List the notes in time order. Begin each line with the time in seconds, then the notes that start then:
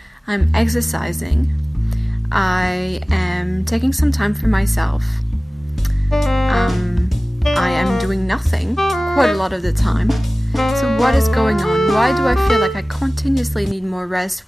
0.41 D#2
1.31 D2
1.75 A1
2.63 D2
3.08 D#2
3.99 D2
4.43 A1
5.33 D2
5.78 G1, kick, open hi-hat
6.12 D4
6.22 C4, closed hi-hat
6.54 A#3
6.67 A1, snare, open hi-hat
6.97 kick
7.11 A#1, kick, open hi-hat
7.42 D4, kick
7.56 C4, closed hi-hat
7.86 A#3, open hi-hat
8.01 open hi-hat
8.45 D#2, kick, open hi-hat
8.78 G4
8.90 F4, closed hi-hat
9.20 D#4, open hi-hat
9.35 open hi-hat
9.49 D2
9.63 G#1
9.79 A1, kick, open hi-hat
10.09 snare
10.24 open hi-hat
10.54 C4, snare
10.69 C#4, closed hi-hat
10.99 A#3, snare, open hi-hat
11.12 D2, kick, open hi-hat
11.16 A3
11.33 C4
11.50 F4
11.58 closed hi-hat
11.64 A4
11.88 G4, snare, open hi-hat
12.02 open hi-hat
12.07 F4
12.30 C2
12.36 G4
12.46 D2 A4, kick, open hi-hat
12.91 open hi-hat
13.37 closed hi-hat
13.65 A1, open hi-hat